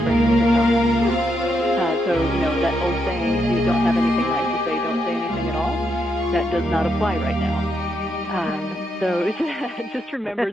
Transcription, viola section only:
X:1
M:3/4
L:1/8
Q:1/4=55
K:Ebmix
V:1 name="Viola section"
B2 F A B2 | A G3 F F | G4- G z |]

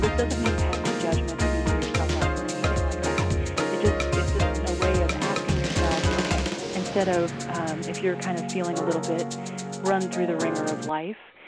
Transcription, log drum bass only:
X:1
M:4/4
L:1/16
Q:"Swing 16ths" 1/4=110
K:Gblyd
V:1 name="Log drum bass" clef=bass
E,,3 E,,3 z4 C,,4 E,,2 | z3 D,,2 E,,2 F,,3 z2 D,,2 E,, C,, | D,,3 D,,3 z2 D, z D,, z D,, z C,, z | z16 |
z16 |]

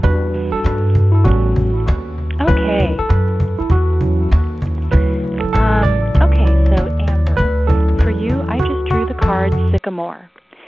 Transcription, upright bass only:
X:1
M:4/4
L:1/16
Q:"Swing 16ths" 1/4=98
K:D
V:1 name="Upright bass" clef=bass
E,,3 z G,,4 A,,,4 _E,,4 | D,,3 z F,,3 z E,,4 _E,,4 | D,,3 z A,,,4 C,,4 _E,,4 | D,,4 E,,4 D,,4 =F,,4 |]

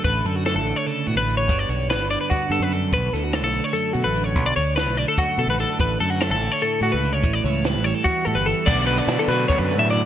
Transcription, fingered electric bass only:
X:1
M:7/8
L:1/16
Q:1/4=146
K:D
V:1 name="Fingered electric bass" clef=bass
A,,,2 F,,3 A,,,2 z3 A,, A,,,3 | G,,,2 B,,,3 G,,,2 z3 G,, F,,3 | B,,,2 D,,3 B,,,2 z3 B,, A,,,3 | B,,,2 D,,3 B,,,2 z3 B,, A,,,2 z |
A,,,2 F,,3 A,,,2 z3 A,, C,,3 | A,,,2 C,,3 A,,,2 z3 A,, G,,,2 z | B,,,4 B,, z B,,2 z F,,2 A,,3 |]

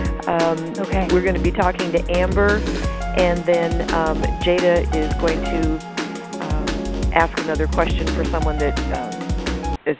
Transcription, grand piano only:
X:1
M:4/4
L:1/8
Q:1/4=172
K:F#
V:1 name="Grand piano"
c4- c z3 | z8 | c e3 f4 | g4 f3 e- |
e4- e z3 | z8 | f e2 f4 g |]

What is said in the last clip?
Um, Okay. We're going to be talking to Amber, and then um, Jada is going to um, ask another question for someone that um, is